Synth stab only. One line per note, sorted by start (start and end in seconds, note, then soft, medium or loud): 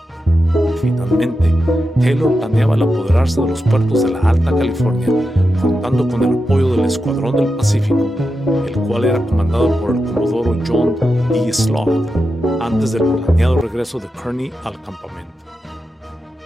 0.26 0.68 E2 medium
0.54 0.66 D#4 medium
0.54 0.66 E4 medium
0.54 0.66 G#4 medium
0.83 1.25 B2 medium
1.11 1.22 D#4 medium
1.11 1.22 E4 medium
1.11 1.23 B4 medium
1.39 1.82 E2 medium
1.68 1.79 D#4 medium
1.68 1.79 E4 medium
1.68 1.79 B4 loud
1.96 2.38 B2 medium
2.24 2.35 D#4 medium
2.24 2.36 E4 medium
2.24 2.36 F#4 medium
2.53 2.95 A2 medium
2.81 2.92 C#4 medium
2.81 2.92 F#4 medium
2.81 2.92 A4 medium
3.09 3.51 E2 medium
3.37 3.49 C#4 medium
3.37 3.49 F#4 medium
3.37 3.49 A4 medium
3.66 4.08 A2 medium
3.94 4.05 C#4 medium
3.94 4.05 F#4 medium
3.94 4.06 B4 medium
4.22 4.65 E2 medium
4.51 4.62 C#4 medium
4.51 4.62 F#4 medium
4.51 4.62 A4 medium
4.79 5.21 B2 medium
5.07 5.19 B3 medium
5.07 5.19 D#4 medium
5.07 5.19 A4 medium
5.36 5.78 F#2 medium
5.64 5.75 B3 medium
5.64 5.75 D#4 medium
5.64 5.75 G#4 medium
5.92 6.34 B2 medium
6.20 6.32 B3 medium
6.20 6.32 D#4 medium
6.20 6.32 F#4 medium
6.49 6.91 F#2 medium
6.77 6.88 B3 medium
6.77 6.88 D#4 medium
6.77 6.89 A4 medium
7.05 7.47 C#3 medium
7.33 7.45 C#4 medium
7.33 7.45 E4 medium
7.33 7.45 B4 loud
7.62 8.04 G#2 medium
7.90 8.02 C#4 medium
7.90 8.02 E4 medium
7.90 8.02 B4 medium
8.19 8.61 C#3 medium
8.47 8.58 C#4 medium
8.47 8.58 E4 medium
8.47 8.59 B4 medium
8.75 9.17 G#2 medium
9.03 9.15 C#4 medium
9.03 9.15 E4 medium
9.03 9.15 F#4 medium
9.32 9.74 E2 medium
9.60 9.71 D#4 medium
9.60 9.71 E4 medium
9.60 9.72 G#4 medium
9.89 10.31 B2 medium
10.16 10.28 D#4 medium
10.16 10.28 E4 medium
10.16 10.28 G#4 medium
10.45 10.87 E2 medium
10.73 10.85 D#4 medium
10.73 10.85 E4 medium
10.73 10.85 G#4 medium
11.02 11.44 B2 medium
11.30 11.41 D#4 medium
11.30 11.41 E4 medium
11.30 11.41 B4 medium
11.58 12.00 A2 medium
11.86 11.98 C#4 medium
11.86 11.98 F#4 medium
11.86 11.98 A4 loud
12.15 12.57 E2 medium
12.43 12.54 C#4 medium
12.43 12.55 F#4 medium
12.43 12.55 A4 medium
12.72 13.14 A2 medium
13.00 13.11 C#4 medium
13.00 13.11 F#4 medium
13.00 13.11 A4 medium
13.28 13.61 E2 medium
13.56 13.61 C#4 medium
13.56 13.61 F#4 medium
13.56 13.61 G#4 medium